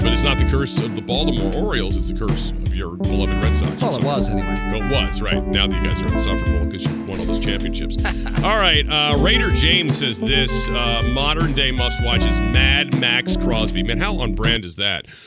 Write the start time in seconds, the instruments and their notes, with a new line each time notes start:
Already playing: reed electric piano F#3
0.00 sub bass A1, reed electric piano D4, muted trumpet A4, kick, closed hi-hat
0.06 reed electric piano E4
0.38 sub bass D2, kick, closed hi-hat
0.76 snare, closed hi-hat
1.11 reed electric piano F#3, closed hi-hat
1.16 sub bass E1, reed electric piano D4
1.21 reed electric piano E4
1.36 snare
1.52 closed hi-hat
1.90 kick, closed hi-hat
2.28 snare, closed hi-hat
2.66 kick, closed hi-hat
3.00 reed electric piano G3, kick, open hi-hat
3.05 sub bass A1, reed electric piano D4
3.09 reed electric piano F#4
3.25 muted trumpet F#4, closed hi-hat
3.42 sub bass D2, snare, closed hi-hat
3.63 snare, closed hi-hat
3.80 snare, closed hi-hat
4.01 snare, closed hi-hat
4.15 sub bass E1, reed electric piano G3, closed hi-hat
4.20 reed electric piano D4
4.25 reed electric piano F#5
4.41 muted trumpet A4
4.56 closed hi-hat
4.80 muted trumpet G4
4.94 kick, closed hi-hat
5.32 reed electric piano G3 D4, kick, closed hi-hat
5.36 reed electric piano F#4
5.53 sub bass G1, kick, closed hi-hat
5.72 sub bass A1, muted trumpet E4
5.92 kick, closed hi-hat
6.05 sub bass A1, reed electric piano A3, kick, closed hi-hat
6.10 reed electric piano C4, muted trumpet C5
6.15 reed electric piano E4
6.46 sub bass D2, kick, closed hi-hat
6.84 snare, closed hi-hat
7.19 reed electric piano A3, closed hi-hat
7.23 sub bass E1, reed electric piano C4
7.29 reed electric piano E4
7.45 snare
7.60 closed hi-hat
7.98 kick, closed hi-hat
8.36 snare, closed hi-hat
8.74 kick, closed hi-hat
9.09 sub bass A1, reed electric piano A3, kick, open hi-hat
9.14 reed electric piano B3
9.19 reed electric piano G4
9.33 muted trumpet A4, closed hi-hat
9.50 sub bass D2, kick, closed hi-hat
9.73 snare
9.88 snare, closed hi-hat
10.23 reed electric piano A3, closed hi-hat
10.27 sub bass E1, reed electric piano B2
10.32 reed electric piano G4
10.48 muted trumpet C5
10.64 closed hi-hat
10.86 muted trumpet D5
11.02 kick, closed hi-hat
11.40 snare, closed hi-hat
11.78 muted trumpet F#5, kick, closed hi-hat
11.99 kick
12.12 reed electric piano F#3, kick, closed hi-hat
12.16 sub bass A1, reed electric piano D4, muted trumpet F#4
12.22 reed electric piano E4
12.54 sub bass D2, kick, closed hi-hat
12.92 snare, closed hi-hat
13.27 reed electric piano F#3, closed hi-hat
13.31 sub bass E1, reed electric piano D4
13.36 reed electric piano E4
13.52 snare
13.68 closed hi-hat
14.44 snare, closed hi-hat